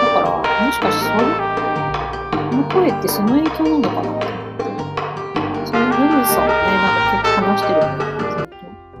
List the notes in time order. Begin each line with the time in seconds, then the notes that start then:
Already playing: G1 D3 G3 A#3 D4 G4 A#4 D5
0.06 high bongo
0.25 C2 A#3, high bongo
0.44 D#4 G4 A#4, muted nylon-string guitar stroke, high bongo
0.63 A#4, high bongo
0.81 A1 D#3 A#3 C4 D#4 G4 A4, high bongo, low bongo
1.00 D#3 A#3 C4 D#4 G4 A#4
1.18 D#3 G3 A3 C4 D#4 G4 A4, high bongo
1.38 D#4 G4, high bongo
1.57 C4, high bongo
1.76 G1 A#4, high bongo
1.94 muted nylon-string guitar stroke, high bongo
2.13 G4, high bongo
2.32 G1 G3 A#3 D4 G4, high bongo, low bongo
2.51 G3 A#3 D4 G4 A#4
2.70 D3 G3 A#3 D4 G4, high bongo
2.89 G4, high bongo
3.08 high bongo
3.27 C2 A#3, high bongo
3.46 D#4, muted nylon-string guitar stroke, high bongo
3.65 A#4, high bongo
3.83 A1 D#3 A#3 C4 G4, high bongo, low bongo
4.03 D#3 A#3 C4 D#4 G4
4.21 D#3 G3 A3 C4 G4, high bongo
4.40 high bongo
4.59 C4, high bongo
4.78 G1 A#4, high bongo
4.97 muted nylon-string guitar stroke, high bongo
5.16 F1 G4, high bongo
5.34 G1 G3 A#3 D4 G4, high bongo, low bongo
5.53 G3 A#3 D4 G4 A#4
5.72 D3 G3 A#3 D4 F4 G4, cowbell
5.91 A#3 D4 G4
6.10 G3 A#3 D4 G4, cowbell
6.29 C2 G3 A#3 D4 D#4 G4
6.47 G4 A#4, muted nylon-string guitar stroke, cowbell
6.67 D#3 A#3 C4 G4 C5
6.86 A1 D#3 A#3 C4 G4, cowbell
7.06 G4
7.23 D#3 G3 C4 D#4 G4 A4, cowbell
7.41 D#4 G4
7.62 D#3 G3 C4 D#4 G4, cowbell
7.81 G1 G3 C4 G4, cowbell
7.99 A#3, muted nylon-string guitar stroke, cowbell
8.18 F1 G3 A#3 D4 G4, cowbell
8.37 G1 G3 A#3 D4 G4, cowbell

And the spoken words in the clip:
だから、もしかしてそれの声ってその影響なのかなと思って。その米津さんもね、なんか結構話してる声聞いてる